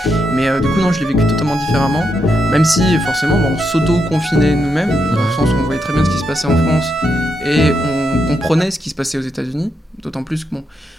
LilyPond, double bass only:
\new Staff \with { instrumentName = "Double bass" } { \clef bass \time 4/4 \key a \major \tempo 4 = 111 a,,8 r8 e,,8 r8 a,,8 r8 e,,8 g,,8 | a,,8 r8 a,,8 r8 a,,8 r8 a,,8 r8 | b,,8 r8 fis,,8 r8 b,,8 r8 fis,,8 r8 | e,8 r8 b,,8 r8 e,8 r8 b,,8 r8 | }